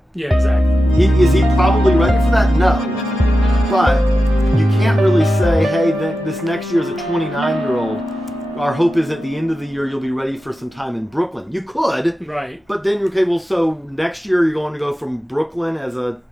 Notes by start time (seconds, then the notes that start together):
0.31 C2 C3 G3 A#3 C4 D#4 A#4 D#5
0.98 C2
1.20 C4
1.42 A#4 F5
1.64 G5 A#5
1.86 C4 D#5
2.08 A#1 G#3 A#3 G#4 D5 F5
2.98 A#3
3.20 A#1 G#4
3.42 G#5
3.65 A#3
3.86 G#1 G#3 C4 G4 C5
4.53 G#2
4.76 G#3
4.98 G4 D5
5.20 D#5 G5
5.42 G1 G#3 C5
5.53 G#2
5.64 G3 D5
6.54 G3
6.76 F4
6.98 F5
7.21 G3
7.37 A#3
7.42 C4 D#5
7.48 D#4